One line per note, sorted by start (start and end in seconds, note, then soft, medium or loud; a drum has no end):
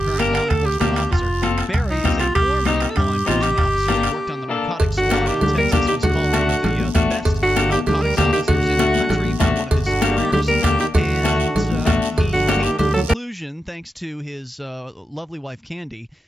0.00 0.39 G1 medium
0.00 0.20 G4 medium
0.19 0.41 A#3 medium
0.19 0.41 D4 medium
0.19 0.42 G4 medium
0.19 0.51 A#4 loud
0.19 bombo rim medium
0.19 high conga medium
0.19 high timbale medium
0.19 short guiro medium
0.35 bombo rim medium
0.35 high timbale medium
0.35 short guiro medium
0.49 0.75 D2 medium
0.49 0.67 A4 loud
0.49 bombo low medium
0.49 bombo rim medium
0.49 high conga soft
0.49 high timbale medium
0.49 long guiro medium
0.65 0.79 G4 medium
0.80 1.06 D2 medium
0.80 1.02 A#3 medium
0.80 1.03 D4 medium
0.80 1.12 G4 medium
0.80 1.03 G4 medium
0.80 bombo rim medium
0.80 high conga medium
0.80 high timbale medium
0.80 low timbale medium
0.80 short guiro medium
0.96 bombo rim medium
0.96 high timbale medium
0.96 short guiro medium
1.11 1.61 F1 loud
1.11 1.58 F4 medium
1.11 bombo low medium
1.11 bombo rim medium
1.11 high conga soft
1.11 high timbale medium
1.11 long guiro medium
1.42 1.64 C4 medium
1.42 1.64 F4 medium
1.42 1.65 A4 medium
1.42 bombo rim medium
1.42 high conga medium
1.42 high timbale medium
1.42 short guiro medium
1.58 bombo rim medium
1.58 high timbale medium
1.58 short guiro medium
1.73 1.99 C2 medium
1.73 bombo low medium
1.73 bombo rim medium
1.73 high conga soft
1.73 high timbale medium
1.73 long guiro medium
1.90 2.18 D#4 medium
2.04 2.29 C2 medium
2.04 2.26 C4 medium
2.04 2.26 F4 medium
2.04 2.26 G4 medium
2.04 bombo low medium
2.04 bombo rim medium
2.04 high conga medium
2.04 high timbale medium
2.04 short guiro medium
2.19 2.34 F4 medium
2.19 bombo rim medium
2.19 high timbale medium
2.19 short guiro medium
2.35 2.85 C2 loud
2.35 2.64 G4 loud
2.35 bombo low medium
2.35 bombo rim medium
2.35 high conga soft
2.35 high timbale medium
2.35 long guiro medium
2.65 2.87 C4 medium
2.65 2.91 D#4 medium
2.65 2.88 D#4 medium
2.65 2.88 G4 medium
2.65 bombo rim medium
2.65 high conga medium
2.65 high timbale medium
2.65 short guiro medium
2.80 bombo rim medium
2.80 high timbale medium
2.80 short guiro medium
2.90 2.98 A4 medium
2.96 3.22 G2 loud
2.96 3.27 G4 medium
2.96 bombo low medium
2.96 bombo rim medium
2.96 high conga soft
2.96 high timbale medium
2.96 long guiro medium
3.26 3.52 A1 medium
3.26 3.48 C4 medium
3.26 3.48 D#4 medium
3.26 3.43 F4 medium
3.26 3.49 G4 medium
3.26 bombo rim medium
3.26 high conga medium
3.26 high timbale medium
3.26 short guiro medium
3.42 4.49 G4 medium
3.42 bombo rim medium
3.42 high timbale medium
3.42 short guiro medium
3.58 4.07 G1 medium
3.58 bombo low medium
3.58 bombo rim medium
3.58 high conga soft
3.58 high timbale medium
3.58 long guiro medium
3.88 4.10 A#3 medium
3.88 4.10 D4 medium
3.88 4.10 G4 medium
3.88 bombo rim medium
3.88 high conga medium
3.88 high timbale medium
3.88 short guiro medium
4.03 bombo rim medium
4.03 high timbale medium
4.03 short guiro medium
4.49 4.71 A#3 medium
4.49 4.72 D4 medium
4.49 4.72 A4 medium
4.80 5.30 G1 loud
4.80 bombo low medium
4.80 cowbell loud
4.80 long guiro medium
4.96 5.29 D3 medium
4.96 5.29 F#4 loud
4.96 high conga soft
5.10 5.33 A#3 medium
5.10 5.33 D4 medium
5.10 5.33 G4 medium
5.10 bombo rim medium
5.10 cowbell medium
5.10 high conga medium
5.10 short guiro medium
5.26 5.42 D#3 medium
5.26 5.42 G4 medium
5.26 short guiro medium
5.41 5.66 D2 medium
5.41 5.56 D3 medium
5.41 5.56 G4 medium
5.41 cowbell medium
5.41 high conga soft
5.41 low conga medium
5.41 long guiro medium
5.57 5.74 G3 medium
5.57 5.74 A#4 loud
5.57 high conga medium
5.72 5.85 C2 medium
5.72 5.87 D3 medium
5.72 5.94 A#3 medium
5.72 5.94 D4 medium
5.72 5.88 G4 medium
5.72 5.94 G4 medium
5.72 bombo low medium
5.72 bombo rim medium
5.72 cowbell medium
5.72 high conga medium
5.72 short guiro medium
5.87 5.95 D#3 medium
5.87 5.95 G4 medium
5.87 short guiro medium
6.02 6.52 D2 loud
6.02 6.91 D3 medium
6.02 6.91 F#4 medium
6.02 bombo low medium
6.02 cowbell loud
6.02 low conga medium
6.02 long guiro medium
6.18 high conga soft
6.33 6.55 A3 medium
6.33 6.55 D4 medium
6.33 6.55 F#4 medium
6.33 bombo rim medium
6.33 cowbell medium
6.33 high conga medium
6.33 short guiro medium
6.49 short guiro medium
6.64 6.89 A1 medium
6.64 bombo rim medium
6.64 cowbell medium
6.64 high conga soft
6.64 low conga medium
6.64 long guiro medium
6.80 high conga medium
6.95 7.08 A1 medium
6.95 7.16 A3 medium
6.95 7.17 D4 medium
6.95 7.17 F#4 medium
6.95 bombo low medium
6.95 bombo rim medium
6.95 cowbell medium
6.95 high conga medium
6.95 low timbale medium
6.95 short guiro medium
7.11 short guiro medium
7.25 7.75 G1 loud
7.25 bombo low medium
7.25 cowbell loud
7.25 long guiro medium
7.41 7.71 D3 medium
7.41 7.70 F#4 loud
7.41 high conga soft
7.56 7.78 A#3 medium
7.56 7.78 D4 medium
7.56 7.78 G4 medium
7.56 bombo rim medium
7.56 cowbell medium
7.56 high conga medium
7.56 short guiro medium
7.71 7.80 D#3 medium
7.71 7.79 G4 medium
7.71 high conga medium
7.71 short guiro medium
7.86 8.12 D2 medium
7.86 8.04 D3 medium
7.86 8.04 G4 medium
7.86 cowbell medium
7.86 high conga soft
7.86 low conga medium
7.86 long guiro medium
8.02 8.18 G3 medium
8.02 8.16 A#4 loud
8.17 8.30 D2 medium
8.17 8.32 D3 medium
8.17 8.39 A#3 medium
8.17 8.39 D4 medium
8.17 8.32 G4 medium
8.17 8.39 G4 medium
8.17 bombo low medium
8.17 bombo rim medium
8.17 cowbell medium
8.17 high conga medium
8.17 short guiro medium
8.33 8.40 D#3 medium
8.33 8.40 G4 medium
8.33 short guiro medium
8.48 8.98 D2 loud
8.48 9.37 D3 medium
8.48 9.37 F#4 loud
8.48 bombo low medium
8.48 cowbell loud
8.48 long guiro medium
8.64 high conga soft
8.79 9.01 A3 medium
8.79 9.01 D4 medium
8.79 9.01 F#4 medium
8.79 bombo rim medium
8.79 cowbell medium
8.79 high conga loud
8.79 short guiro medium
8.94 high conga medium
8.94 short guiro medium
9.09 9.34 A1 medium
9.09 bombo rim medium
9.09 cowbell medium
9.09 high conga soft
9.09 low conga medium
9.09 long guiro medium
9.25 high conga medium
9.40 9.53 A1 medium
9.40 9.62 A3 medium
9.40 9.62 D4 medium
9.40 9.62 F#4 medium
9.40 bombo low medium
9.40 bombo rim medium
9.40 cowbell medium
9.40 high conga medium
9.40 low conga medium
9.40 low timbale medium
9.40 short guiro medium
9.56 short guiro medium
9.71 10.21 G1 loud
9.71 bombo low medium
9.71 cowbell loud
9.71 long guiro medium
9.86 10.19 D3 medium
9.86 10.19 F#4 medium
9.86 high conga soft
10.01 10.23 A#3 medium
10.01 10.23 D4 medium
10.01 10.24 G4 medium
10.01 bombo rim medium
10.01 cowbell medium
10.01 high conga loud
10.01 short guiro medium
10.17 10.32 D#3 medium
10.17 10.33 G4 medium
10.17 high conga medium
10.17 short guiro medium
10.32 10.57 D2 medium
10.32 10.40 D3 medium
10.32 10.40 G4 medium
10.32 cowbell medium
10.32 high conga soft
10.32 low conga medium
10.32 long guiro medium
10.47 10.62 G3 medium
10.47 10.62 A#4 loud
10.47 high conga medium
10.62 10.76 D2 medium
10.62 10.78 D3 medium
10.62 10.84 A#3 medium
10.62 10.85 D4 medium
10.62 10.85 G4 medium
10.62 10.78 G4 medium
10.62 bombo low medium
10.62 bombo rim medium
10.62 cowbell medium
10.62 high conga medium
10.62 short guiro medium
10.79 10.86 D#3 medium
10.79 10.87 G4 medium
10.79 short guiro medium
10.94 11.44 D2 loud
10.94 11.83 D3 medium
10.94 11.83 F#4 medium
10.94 bombo low medium
10.94 cowbell loud
10.94 low conga medium
10.94 long guiro medium
11.10 high conga soft
11.24 11.46 A3 medium
11.24 11.46 D4 medium
11.24 11.47 F#4 medium
11.24 bombo rim medium
11.24 cowbell medium
11.24 high conga medium
11.24 short guiro medium
11.40 short guiro medium
11.55 11.80 A1 loud
11.55 cowbell medium
11.55 high conga soft
11.55 low conga medium
11.55 long guiro medium
11.72 high conga medium
11.85 11.99 A1 medium
11.85 12.08 A3 medium
11.85 12.08 D4 medium
11.85 12.08 F#4 medium
11.85 bombo low medium
11.85 bombo rim medium
11.85 cowbell medium
11.85 high conga medium
11.85 low timbale medium
11.85 short guiro medium
12.02 short guiro medium
12.18 12.67 G1 loud
12.18 bombo low medium
12.18 cowbell loud
12.18 long guiro medium
12.33 12.64 D3 medium
12.33 12.65 F#4 medium
12.33 high conga soft
12.47 12.69 A#3 medium
12.47 12.70 D4 medium
12.47 12.70 G4 medium
12.47 bombo rim medium
12.47 cowbell medium
12.47 high conga medium
12.47 short guiro medium
12.63 12.78 D#3 medium
12.63 12.78 G4 medium
12.63 short guiro medium
12.79 13.04 D2 medium
12.79 12.93 D3 medium
12.79 12.93 G4 medium
12.79 cowbell medium
12.79 high conga soft
12.79 low conga medium
12.79 long guiro medium
12.94 13.01 F#3 medium
12.94 13.01 A4 loud
13.09 13.14 D2 medium
13.09 13.14 G3 medium
13.09 13.14 A#3 medium
13.09 13.14 D4 medium
13.09 13.14 G4 medium
13.09 13.14 A#4 loud
13.09 bombo low medium
13.09 bombo rim medium
13.09 cowbell medium
13.09 high conga medium
13.09 short guiro medium